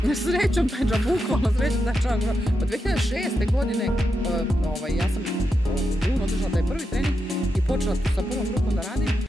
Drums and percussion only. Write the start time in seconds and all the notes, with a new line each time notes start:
0.06 closed hi-hat
0.18 open hi-hat
0.31 closed hi-hat
0.43 kick, closed hi-hat
0.57 closed hi-hat
0.69 open hi-hat
0.94 kick, clap, closed hi-hat
1.08 closed hi-hat
1.19 clap, open hi-hat
1.33 closed hi-hat
1.45 kick, closed hi-hat
1.59 closed hi-hat
1.70 open hi-hat
1.96 kick, clap, closed hi-hat
2.09 closed hi-hat
2.21 open hi-hat
2.35 closed hi-hat
2.47 kick, closed hi-hat
2.60 closed hi-hat
2.72 open hi-hat
2.97 kick, clap, closed hi-hat
3.11 closed hi-hat
3.23 open hi-hat
3.37 closed hi-hat
3.48 kick, closed hi-hat
3.62 closed hi-hat
3.74 open hi-hat
3.99 kick, clap, closed hi-hat
4.13 closed hi-hat
4.25 open hi-hat
4.38 closed hi-hat
4.50 kick, closed hi-hat, shaker
4.64 closed hi-hat
4.75 open hi-hat, shaker
4.90 shaker
5.01 kick, clap, closed hi-hat, shaker
5.15 closed hi-hat
5.26 clap, open hi-hat, shaker
5.40 closed hi-hat, shaker
5.52 kick, closed hi-hat, shaker
5.65 closed hi-hat
5.77 open hi-hat, shaker
5.91 shaker
6.02 kick, clap, closed hi-hat, shaker
6.16 closed hi-hat
6.28 open hi-hat, shaker
6.42 closed hi-hat, shaker
6.53 kick, closed hi-hat, shaker
6.67 closed hi-hat
6.79 open hi-hat, shaker
6.93 shaker
7.04 kick, clap, closed hi-hat, shaker
7.18 closed hi-hat
7.30 open hi-hat, shaker
7.43 closed hi-hat, shaker
7.55 kick, closed hi-hat, shaker
7.69 closed hi-hat
7.81 open hi-hat, shaker
7.95 shaker
8.06 kick, clap, closed hi-hat, shaker
8.20 closed hi-hat
8.31 open hi-hat, shaker
8.45 closed hi-hat, shaker
8.57 kick, closed hi-hat, shaker
8.71 closed hi-hat
8.82 open hi-hat, shaker
8.96 shaker
9.08 kick, clap, closed hi-hat, shaker
9.21 closed hi-hat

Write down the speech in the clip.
srećom taj članak, bukvalno srećom taj članak u novinama. Pa 2006. godine ovaj, ja sam u junu održala taj prvi trening i počela tu sa prvom grupom da radim.